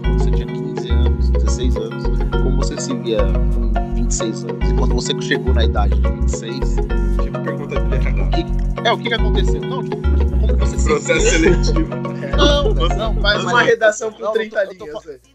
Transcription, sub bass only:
X:1
M:4/4
L:1/16
Q:"Swing 16ths" 1/4=105
K:F#
V:1 name="Sub bass" clef=bass
G,,,3 z3 C,,2 B,,,3 B,,, z2 E,,,2 | F,,,3 z3 G,,,2 F,,,3 E,,,2 z3 | G,,,3 z3 C,,2 B,,,3 B,,, z2 E,,,2 | F,,,3 z3 G,,,2 F,,,3 E,,,2 z3 |
G,,,3 z3 C,,2 B,,,3 B,,, z2 E,,,2 | F,,,3 z3 G,,,2 F,,,3 E,,,2 z3 |]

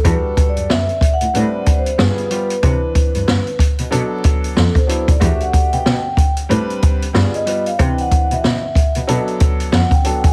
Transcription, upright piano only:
X:1
M:4/4
L:1/8
Q:"Swing 16ths" 1/4=93
K:Em
V:1 name="Upright piano"
[G,DFA]2 z2 [G,CDB]2 [G,B,=F_A] [G,B,FG] | [E,CDB]2 z2 [F,B,DA]2 z [F,B,DE] | [A,DFG]2 z2 [G,CDB]2 [G,B,=F_A] [G,B,FB] | [E,CDB]2 z2 [F,B,DA]2 z [F,B,DA] |]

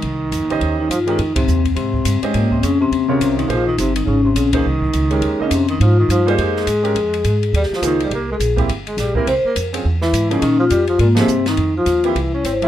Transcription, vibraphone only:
X:1
M:4/4
L:1/16
Q:"Swing" 1/4=208
K:Fm
V:1 name="Vibraphone"
E8- E2 E2 F2 E2- | E2 C4 z2 C6 A,2 | B,2 C2 D2 C4 D2 C2 E2 | F2 E2 C2 E2 D2 C2 D2 E2- |
E8- E2 D2 C2 E2 | F2 E2 F2 G2 A8- | A8 G2 F2 E2 G2 | B2 A2 z6 A2 G2 B2 |
c2 B2 z6 =E4 D3/2 D/2 | E2 F2 G2 F2 B,2 C4 E2- | E2 F4 =E4 d2 c2 =e3/2 z/2 |]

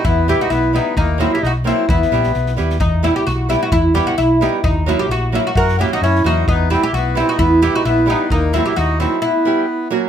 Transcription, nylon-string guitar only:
X:1
M:2/4
L:1/8
Q:"Swing 16ths" 1/4=131
K:none
V:1 name="Nylon-string guitar"
z [G,B,EG] z [G,B,EG] | z [^F,^A,^D^F] z [F,A,DF] | z [G,B,EG] z [G,B,EG] | z [G,B,EG] z [G,B,EG] |
z [G,B,EG] z [G,B,EG] | z [^F,^A,^D^F] z [F,A,DF] | z [^F,^A,^C^F] z [F,A,CF] | z [G,B,EG] z [G,B,EG] |
z [G,B,EG] z [G,B,EG] | z [^F,^A,^D^F] z [F,A,DF] | z [G,B,EG] z [^F,^A,^C^F] |]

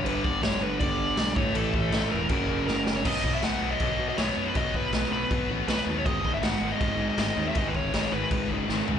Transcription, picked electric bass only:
X:1
M:4/4
L:1/8
Q:1/4=160
K:Bmix
V:1 name="Picked electric bass" clef=bass
=G,,, G,,, G,,, G,,, G,,,2 B,,, A,,, | A,,, A,,, A,,, E,,, F,,, F,,, F,,, F,,, | B,,, B,,, B,,, B,,, B,,, B,, B,,, F,, | B,,, B,,, B,,, B,,, B,,, A,,, B,,, D,, |
G,,, G,,, G,,, G,,, G,,, G,, G,,, D,, | G,,, G,,, G,,, G,,, G,,, F,,, G,,, C,, |]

